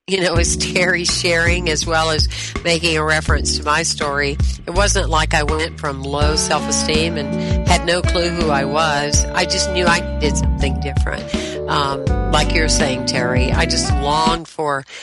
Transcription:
0.35 D2 E3 A3 D4 F#4, kick, closed hi-hat
0.72 shaker
1.08 B1, cross-stick, closed hi-hat
1.44 E3 A3 D4 F#4, kick, shaker
1.82 A1, closed hi-hat
2.18 kick, shaker
2.56 D#2, cross-stick, closed hi-hat
2.92 closed hi-hat, shaker
3.28 D2 A3 C4 D#4 F#4, kick, closed hi-hat
3.65 shaker
4.01 C2, cross-stick, closed hi-hat
4.39 kick, shaker
4.59 muted upright bass stroke
4.75 A1, closed hi-hat
5.11 shaker
5.48 D#2, cross-stick, closed hi-hat
5.85 closed hi-hat, shaker
6.21 D2 F#3 A3, kick, closed hi-hat, crash
6.58 A3 C#4, closed hi-hat, shaker
6.89 A3 C#4
6.94 E2 A3 D4, snare, closed hi-hat
7.30 E3 A3 D4 F#4, shaker
7.51 kick
7.67 D2 A3 C#4, kick, closed hi-hat
8.04 C#4 E4, kick, shaker
8.40 D#2 E3 A3 D4 E4, snare, closed hi-hat
8.78 shaker
8.98 muted upright bass stroke
9.14 D2 A3 D4, kick, closed hi-hat
9.50 closed hi-hat, shaker
9.87 C2, snare, closed hi-hat
10.22 F#3 A3 C4 D4 A#5, shaker
10.31 D#3
10.44 A5, kick
10.60 D2 F#5, closed hi-hat
10.82 F#5
10.96 kick, shaker
11.18 D5, snare
11.33 D#2 D#4 F#4 D#5, snare, closed hi-hat
11.55 F#4 A4 D5
11.71 shaker
11.91 A4 C5, muted upright bass stroke
12.06 G1 E3 G3 A3 B3 D4 F#4, kick, closed hi-hat
12.43 B3 D4, closed hi-hat, shaker
12.79 A1, snare, closed hi-hat
13.15 E3 A3 B3 D4 F4, shaker
13.24 F#4
13.36 kick
13.52 B1 B3 E4, kick, closed hi-hat
13.84 E4 G4
13.89 D4 F#4, kick, shaker
14.11 muted upright bass stroke
14.26 F1, snare, closed hi-hat

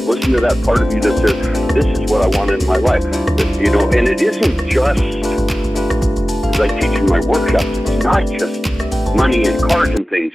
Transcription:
Already playing: A3 C4 D4 G4 B4 C5
0.12 shaker
0.23 C2, kick, clap, shaker
0.37 cross-stick, shaker
0.50 A1, open hi-hat, shaker
0.64 G1, shaker
0.75 A1 A3 C4 D4 F4 C5, kick, shaker
0.91 shaker
1.01 A3 C4 D4 F4 B4, open hi-hat, shaker
1.10 C5
1.17 A1, shaker
1.28 kick, clap, shaker
1.43 A1, shaker
1.53 A3 C4 D4 F4 G4, open hi-hat, shaker
1.63 A4
1.69 C2, cross-stick, shaker
1.81 A1, kick, shaker
1.95 G1, shaker
2.08 open hi-hat, shaker
2.22 A1, shaker
2.34 kick, clap, shaker
2.48 cross-stick, shaker
2.60 C2, open hi-hat, shaker
2.74 cross-stick, shaker
2.85 D2 G3 D4 E4 F4 C5, kick, shaker
3.01 shaker
3.11 G3 D4 E4 F4 D5, open hi-hat, shaker
3.27 D2, cross-stick, shaker
3.39 kick, clap, shaker
3.53 shaker
3.64 C2 G3 D4 E4 F4 C5, open hi-hat, shaker
3.80 cross-stick, shaker
3.91 kick, shaker
4.06 shaker
4.18 open hi-hat, shaker
4.33 shaker
4.44 D2, kick, clap, shaker
4.58 cross-stick, shaker
4.71 C2, open hi-hat, shaker
4.85 A1, shaker
4.96 G1 A3 D4 F4 G4 B4, kick, shaker
5.12 shaker
5.22 A3 D4 F4 G4 B4, open hi-hat, shaker
5.38 G1, shaker
5.49 kick, clap, shaker
5.64 G1, shaker
5.75 A3 D4 F4 G4 B4, open hi-hat, shaker
5.90 A1, cross-stick, shaker
6.02 G1, kick, shaker
6.16 F1, shaker
6.29 A5, open hi-hat, shaker
6.43 G1 A4 F5, shaker
6.55 kick, clap, shaker
6.69 F4 D5, cross-stick, shaker
6.80 A1 A3 C4 D4 G4 B4, open hi-hat, shaker
6.95 cross-stick, shaker
7.07 A1, kick, shaker
7.22 shaker
7.33 A3 C4 D4 G4 B4, open hi-hat, shaker
7.48 A1, cross-stick, shaker
7.60 kick, clap, shaker
7.74 shaker
7.85 G1 A3 C4 D4 G4 D5, open hi-hat, shaker
8.01 cross-stick, shaker
8.12 kick, shaker
8.27 shaker
8.39 open hi-hat, shaker
8.54 shaker
8.65 C2, kick, clap, shaker
8.79 G4 E5, cross-stick, shaker
8.92 A1 B4 G5, open hi-hat, shaker
9.06 G1 C5 A5, shaker
9.17 A1 A3 C4 D4 F4 C5, kick, shaker
9.32 shaker
9.43 A3 C4 D4 F4 C5, open hi-hat, shaker
9.59 A1, shaker
9.70 kick, clap, shaker
9.85 A1, shaker

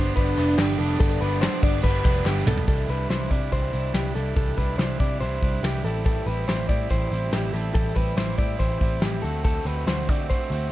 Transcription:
Already playing: G1 B3 D4 C5
0.00 G3
0.16 G1 D3 G3 B3 D4 B4, kick, ride
0.37 F1 G3 B3 D4, clap, ride
0.58 G1 G2 D3 G3 B3 D4 G4, snare, clap, ride
0.78 F1 G3 B3 D4 A4, ride
1.00 G1 G2 D3 G3 B3 D4 A4, kick, ride
1.21 G1 G3 B3 D4 B4, ride
1.41 G2 D3 G3 B3 D4 C5, snare, clap, ride
1.63 G1 G3 B3 D4 D5, kick, ride
1.83 G1 D3 G3 B3 D4 B4, kick, ride
2.05 F1 G3 B3 D4, kick, clap, ride
2.25 G1 G2 D3 G3 B3 D4 G4, snare, clap
2.46 B1 G3 B3 D4 A4, mid tom
2.57 floor tom
2.68 C2 C3 E3 G3 D4 E4 A4, kick, closed hi-hat
2.89 C2 G3 D4 E4 B4, closed hi-hat
3.10 C2 E3 G3 D4 E4 C5, snare, closed hi-hat
3.30 C3 G3 D4 E4 D5, kick, closed hi-hat
3.52 C2 C3 E3 G3 D4 E4 C5, kick, closed hi-hat
3.73 C2 G3 D4 E4, closed hi-hat
3.94 C2 E3 G3 D4 E4 G4, snare, closed hi-hat
4.15 C2 G3 D4 E4 A4, closed hi-hat
4.36 C2 C3 E3 G3 D4 E4 A4, kick, closed hi-hat
4.57 C2 G3 D4 E4 B4, kick, closed hi-hat
4.78 C2 E3 G3 D4 E4 C5, snare, closed hi-hat
4.99 C3 G3 D4 E4 D5, kick, closed hi-hat
5.21 C2 C3 E3 G3 D4 E4 C5, closed hi-hat
5.42 C2 G3 D4 E4, kick, closed hi-hat
5.63 C2 E3 G3 D4 E4 G4, snare, closed hi-hat
5.84 A1 G3 C4 E4 A4, closed hi-hat
6.05 A2 E3 G3 C4 E4 A4, kick, closed hi-hat
6.26 A1 G3 C4 E4 B4, closed hi-hat
6.47 A1 E3 G3 C4 E4 C5, snare, closed hi-hat
6.68 A2 G3 C4 E4 D5, kick, closed hi-hat
6.90 A1 A2 E3 G3 C4 E4 C5, kick, closed hi-hat
7.11 A1 G3 C4 E4, closed hi-hat
7.32 A1 E3 G3 C4 E4 G4, snare, closed hi-hat
7.53 A1 G3 C4 E4 A4, closed hi-hat
7.74 A1 A2 E3 G3 C4 E4 A4, kick, closed hi-hat
7.95 A1 G3 C4 E4 B4, kick, closed hi-hat
8.17 A1 E3 G3 C4 E4 C5, snare, closed hi-hat
8.38 A2 G3 C4 E4 D5, kick, closed hi-hat
8.59 A1 A2 E3 G3 C4 E4 C5, kick, closed hi-hat
8.81 A1 G3 C4 E4, kick, closed hi-hat
9.02 A1 E3 G3 C4 E4 G4, snare, closed hi-hat
9.22 D2 A3 C4 F#4 A4, closed hi-hat
9.45 D3 A3 C4 F#4 A4, kick, closed hi-hat
9.65 D2 A3 C4 F#4 B4, closed hi-hat
9.87 D2 D3 A3 C4 F#4 C5, snare, closed hi-hat
10.09 D3 A3 C4 F#4 D5, kick, closed hi-hat
10.30 D2 D3 A3 C4 F#4 C5, kick, closed hi-hat
10.50 D2 A3 C4 F#4, closed hi-hat

